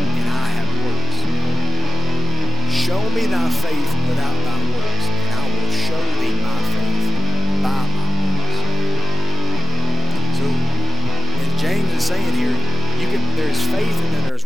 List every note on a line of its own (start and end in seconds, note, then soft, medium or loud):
0.04 0.63 E2 medium
0.04 0.64 B2 medium
0.04 0.66 E3 medium
0.64 1.23 E2 medium
0.64 1.24 B2 medium
0.64 1.26 E3 medium
1.24 1.82 E2 medium
1.24 1.55 B2 medium
1.24 1.54 E3 loud
1.54 1.83 B2 medium
1.54 1.86 E3 medium
1.83 2.41 E2 medium
1.83 2.43 B2 medium
1.83 2.45 E3 medium
2.42 3.00 E2 medium
2.42 3.01 B2 medium
2.42 3.04 E3 medium
3.01 3.58 E2 medium
3.01 3.59 B2 medium
3.01 3.61 E3 medium
3.59 4.17 E2 medium
3.59 3.91 B2 medium
3.59 3.88 E3 medium
3.90 4.19 B2 medium
3.90 4.20 E3 medium
4.19 4.77 E2 medium
4.19 4.78 B2 medium
4.19 4.79 E3 medium
4.79 5.37 A2 medium
4.79 5.38 E3 medium
4.79 5.41 A3 loud
5.38 5.96 A2 medium
5.38 5.98 E3 medium
5.38 5.99 A3 medium
5.98 6.56 A2 medium
5.98 6.30 E3 medium
5.98 6.27 A3 medium
6.28 6.57 E3 medium
6.28 6.58 A3 medium
6.57 7.16 A2 medium
6.57 7.16 E3 medium
6.57 7.17 A3 medium
7.15 7.75 G2 medium
7.15 7.77 D3 medium
7.15 7.78 G3 medium
7.77 8.35 G2 medium
7.77 8.37 D3 medium
7.77 8.37 G3 medium
8.36 8.95 G2 medium
8.36 8.67 D3 medium
8.36 8.64 G3 medium
8.65 8.96 D3 medium
8.65 8.98 G3 medium
8.96 9.55 G2 medium
8.96 9.55 D3 medium
8.96 9.56 G3 medium
9.56 10.15 E2 medium
9.56 10.16 B2 medium
9.56 10.18 E3 medium
10.16 10.74 E2 medium
10.16 10.76 B2 medium
10.16 10.78 E3 medium
10.75 11.33 E2 medium
10.75 11.07 B2 medium
10.75 11.05 E3 medium
11.05 11.34 B2 medium
11.05 11.37 E3 medium
11.34 11.93 E2 medium
11.34 11.95 B2 medium
11.34 11.96 E3 medium
11.94 12.52 E2 medium
11.94 12.54 B2 medium
11.94 12.56 E3 medium
12.53 13.14 E2 medium
12.53 13.16 B2 medium
12.53 13.17 E3 medium
13.15 13.75 E2 medium
13.15 13.47 B2 medium
13.15 13.45 E3 medium
13.46 13.76 B2 medium
13.46 13.78 E3 medium
13.76 14.29 E2 medium
13.76 14.29 B2 medium
13.76 14.29 E3 medium